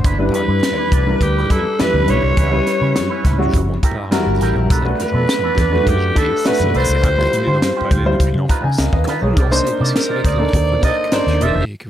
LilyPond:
<<
  \new Staff \with { instrumentName = "Alto saxophone" } { \time 4/4 \key b \phrygian \tempo 4 = 103 r8 b'4. g'8 a'8 b'8 cis''8~ | cis''4. r2 r8 | r8 b'4. g'8 a'8 b'8 c''8~ | c''4. r2 r8 |
r4 bes'8 d''4 ees''8 d''8 e''8 | }
  \new Staff \with { instrumentName = "Clean electric guitar" } { \time 4/4 \key b \phrygian <d' e' b'>16 r8 <d' e' b'>16 r16 <d' e' b'>16 <d' e' d''>16 r8. <d' e' b'>16 r8. <d' e' b'>16 r16 | <cis' e' b'>16 r8 <cis' e' b'>16 r16 <cis' e' b'>16 <cis' e' b'>16 r8. <e' g' ais'>16 r8. <e' g' ais'>16 r16 | <d' a' b'>16 r8 <d' a' b'>16 r16 <d' a' b'>16 <d' a' d''>16 r8. <d' a' b'>16 r8. <d' a' b'>16 r16 | <f' g' c''>16 r8 <f' g' c''>16 r16 <f' g' c''>16 <f' g' c''>16 r8. <dis' eis' b'>16 r8. <dis' eis' b'>16 r16 |
<ees' bes' d''>16 r8 <ees' bes' d''>16 r16 <ees' bes' d''>16 <ees' bes' ees''>16 r8. <ees' bes' d''>16 r8. <ees' bes' d''>16 r16 | }
  \new Staff \with { instrumentName = "Grand piano" } { \time 4/4 \key b \phrygian r16 <g d' e' b'>4~ <g d' e' b'>16 r16 <g d' e' bes' b'>4 r16 <g d' e' b'>4 | r16 <g cis' e' b'>4~ <g cis' e' b'>16 r16 <g cis' e' fis'>16 r4 <g e' fis' ais'>4 | r16 <a d' fis' b'>4~ <a d' fis' b'>16 r16 <a d' fis' b'>4 r16 <a d' fis' b'>4 | r16 <g e' f' c''>4~ <g e' f' c''>16 r16 <g e' f' c''>16 r8 bes''16 gis''16 <bes' dis'' eis''>16 <b' dis'' eis''>8 <gis' cis''>16~ |
<gis' cis''>16 <bes d' ees' c''>4~ <bes d' ees' c''>16 r16 <bes d' ees' a'>4 r16 <bes d' ees' c''>4 | }
  \new Staff \with { instrumentName = "Fingered electric bass" } { \clef bass \time 4/4 \key b \phrygian g,,8 r16 g,16 r8 c,8 d,8 r8. d,16 b,,16 c,16 | cis,8 r16 cis16 r8 cis,8 fis,,8 r8. g,,16 a,,16 ais,,16 | b,,8 r16 b,16 r8 e,8 fis,8 r8. fis,16 c,16 cis,16 | d,8 r16 d16 r8 d,8 cis,16 cis16 r16 cis16 cis,16 dis,16 r16 b,,16 |
c,8 r16 c16 r8 d,8 ees,8 r8. ees,16 e,,16 f,,16 | }
  \new DrumStaff \with { instrumentName = "Drums" } \drummode { \time 4/4 <hh bd>8 hh8 <hh sn>8 <hh bd>8 <hh bd>8 <hh bd>8 <hh sn>8 hh8 | <hh bd>8 <hh sn>8 <hh sn>8 <hh bd sn>8 <hh bd>8 <hh bd>8 <hh sn>8 hh8 | <hh bd>8 <hh sn>8 <hh sn>8 <hh bd sn>8 <hh bd>8 <hh bd>8 <hh sn>8 hh8 | <hh bd>8 hh8 <hh sn>8 <hh bd>8 <hh bd>8 <hh bd>8 <hh sn>16 bd16 <hh sn>8 |
<hh bd>8 hh8 <hh sn>8 <hh bd>8 <hh bd>8 <hh bd>8 <hh sn>16 sn16 hh8 | }
>>